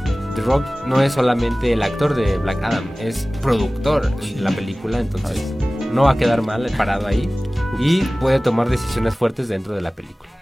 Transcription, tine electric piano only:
0.04 1.44 G3 medium
0.04 1.45 D4 medium
0.04 1.45 E4 medium
0.04 1.46 A4 medium
0.09 1.46 B4 medium
1.80 2.18 E3 medium
1.80 2.18 E4 medium
1.80 2.19 G4 medium
1.80 2.19 G#4 medium
1.80 2.20 C5 medium
1.85 2.20 D5 medium
2.25 3.31 E3 medium
2.25 3.32 E4 medium
2.25 3.32 G4 medium
2.25 3.33 G#4 medium
2.25 3.33 C5 medium
2.29 3.34 E5 medium
3.57 4.97 A2 medium
3.57 4.97 A3 medium
3.57 4.98 C4 medium
3.57 4.98 G4 medium
3.61 4.99 B4 medium
5.33 5.71 D3 medium
5.33 5.71 A3 medium
5.33 5.72 D#4 medium
5.33 5.72 F#4 medium
5.38 5.73 C5 loud
5.78 6.84 D3 medium
5.78 6.85 A3 medium
5.78 6.85 D#4 medium
5.78 5.87 F4 medium
5.82 6.86 D#5 medium
5.87 6.89 F#4 medium
7.10 8.50 G3 medium
7.10 8.50 D4 medium
7.10 8.51 F#4 medium
7.10 8.51 A4 medium
7.14 8.52 B4 medium

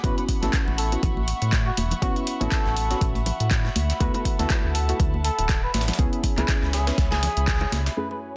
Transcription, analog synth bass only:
0.04 0.13 A1 loud
0.43 0.49 A1 medium
0.67 0.97 A1 medium
1.03 1.33 A1 loud
1.42 1.71 A2 medium
1.77 1.94 E1 medium
2.02 2.11 A1 loud
2.41 2.48 A1 medium
2.66 2.95 A1 medium
3.01 3.32 A1 loud
3.40 3.69 A2 medium
3.76 3.93 D2 medium
4.01 4.09 D2 loud
4.39 4.46 D2 medium
4.64 4.93 D2 medium
5.00 5.30 D2 loud
5.38 5.68 D1 medium
5.74 5.91 A1 medium
5.99 6.08 C#2 loud
6.38 6.44 C#2 medium
6.62 6.92 C#2 medium
6.98 7.29 C#2 medium
7.37 7.66 C#2 medium
7.72 7.89 C#2 medium

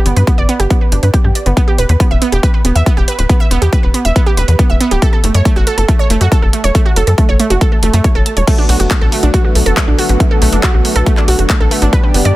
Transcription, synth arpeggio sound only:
0.06 0.13 B3 medium
0.16 0.24 B4 medium
0.27 0.35 B3 medium
0.38 0.45 D5 loud
0.49 0.53 B3 loud
0.60 0.67 G4 loud
0.70 0.78 B3 medium
0.81 0.89 B4 medium
0.92 0.96 D4 medium
1.03 1.07 B4 medium
1.14 1.21 G4 medium
1.24 1.29 G4 medium
1.35 1.46 D5 medium
1.46 1.53 B3 medium
1.57 1.61 B3 loud
1.68 1.75 G4 loud
1.78 1.83 B4 loud
1.89 1.97 B4 medium
2.00 2.07 B3 medium
2.11 2.18 E5 loud
2.22 2.26 B3 loud
2.32 2.40 G4 loud
2.43 2.48 B4 loud
2.54 2.61 B4 medium
2.65 2.72 B3 medium
2.76 2.83 E5 loud
2.86 2.91 B3 loud
2.97 3.04 G4 loud
3.08 3.12 B4 loud
3.19 3.26 B4 medium
3.29 3.37 B3 medium
3.40 3.48 E5 loud
3.51 3.55 B3 loud
3.62 3.69 G4 medium
3.72 3.77 B4 loud
3.83 3.91 B4 medium
3.94 4.01 B3 medium
4.05 4.12 E5 loud
4.16 4.20 B3 loud
4.26 4.34 G4 loud
4.37 4.42 B4 loud
4.48 4.55 B4 medium
4.59 4.66 B3 medium
4.70 4.77 E5 loud
4.80 4.85 B3 loud
4.91 4.99 G4 loud
5.02 5.07 A4 loud
5.13 5.20 A4 medium
5.24 5.31 A3 medium
5.34 5.42 C#5 medium
5.45 5.50 A3 loud
5.56 5.63 F#4 loud
5.67 5.71 A4 loud
5.78 5.85 A4 medium
5.88 5.96 A3 medium
5.99 6.07 C#5 loud
6.10 6.14 A3 loud
6.21 6.28 F#4 loud
6.32 6.36 A4 loud
6.42 6.50 A4 medium
6.53 6.61 A3 medium
6.64 6.71 C#5 loud
6.75 6.79 A3 loud
6.86 6.93 F#4 loud
6.96 7.01 A4 loud
7.07 7.15 A4 medium
7.18 7.25 A3 medium
7.29 7.36 C#5 loud
7.40 7.44 A3 loud
7.50 7.58 F#4 loud
7.61 7.66 A4 loud
7.72 7.79 A4 medium
7.83 7.90 A3 loud
7.94 8.01 A3 loud
8.04 8.15 C#5 medium
8.15 8.25 A4 loud
8.26 8.36 A5 medium
8.37 8.41 C#5 medium
8.48 8.52 A3 loud
8.58 8.66 D4 loud
8.69 8.73 F#4 loud
8.80 8.87 F#4 medium
8.91 8.98 A3 medium
9.01 9.09 A4 loud
9.12 9.17 A3 loud
9.23 9.30 D4 loud
9.34 9.38 F#4 loud
9.45 9.52 F#4 medium
9.55 9.63 A3 medium
9.66 9.73 A4 loud
9.77 9.81 A3 loud
9.88 9.95 D4 loud
9.99 10.03 F#4 loud
10.09 10.17 F#4 medium
10.20 10.27 A3 medium
10.31 10.38 A4 loud
10.42 10.46 A3 loud
10.53 10.60 D4 medium
10.63 10.68 F#4 loud
10.74 10.81 F#4 medium
10.85 10.92 A3 medium
10.96 11.03 A4 loud
11.07 11.11 A3 loud
11.17 11.25 D4 loud
11.28 11.32 F#4 loud
11.39 11.46 F#4 medium
11.50 11.57 A3 medium
11.60 11.68 A4 loud
11.71 11.76 A3 loud
11.82 11.89 D4 loud
11.93 11.97 B4 loud
12.04 12.11 B4 medium
12.14 12.22 B3 medium
12.25 12.32 D5 loud

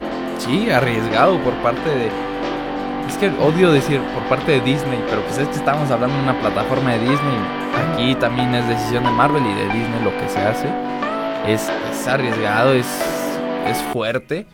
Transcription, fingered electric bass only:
0.11 0.39 F1 medium
0.45 1.00 F1 medium
1.11 1.38 F2 medium
1.43 1.71 F1 medium
1.77 2.04 G1 medium
2.10 2.37 G1 medium
2.42 2.70 G1 medium
2.75 3.03 G1 medium
3.09 3.64 G1 medium
3.74 4.02 G1 medium
4.06 4.35 B1 medium
4.41 4.68 G1 medium
4.75 5.02 G1 medium
5.08 5.35 G1 medium
5.40 5.68 G1 medium
5.74 6.29 G1 medium
6.39 6.67 G2 medium
6.73 7.00 G1 medium
7.07 7.62 G1 medium
7.73 8.00 G1 medium
8.05 8.33 G1 medium
8.38 8.66 D2 medium
8.72 8.99 D2 medium
9.05 9.38 F#1 medium
9.38 9.65 G1 medium
9.70 10.25 G1 medium
10.36 10.64 G1 medium
10.69 11.03 G1 medium
11.03 11.30 A1 medium
11.36 11.64 A1 medium
11.68 11.96 A1 medium
12.01 12.29 A1 loud
12.35 12.90 G1 medium
13.00 13.28 G1 medium
13.33 13.61 E2 medium
13.67 13.93 D2 medium

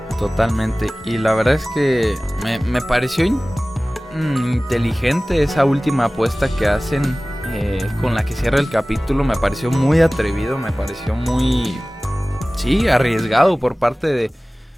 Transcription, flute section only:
0.00 2.92 C#4 medium
0.00 6.02 A4 medium
0.11 2.95 F#4 medium
0.11 3.16 E5 medium
3.18 6.23 C#4 medium
3.18 6.23 B4 medium
3.18 6.23 D#5 medium
6.26 8.93 D4 medium
6.26 8.93 E4 medium
6.26 8.93 B4 medium
6.26 8.71 E5 medium
8.96 12.17 C#4 medium
8.96 13.50 A4 medium
8.96 12.18 B4 medium
8.96 12.38 G5 medium
12.42 13.50 C#4 medium
12.42 13.50 F#4 medium
12.42 13.50 E5 medium

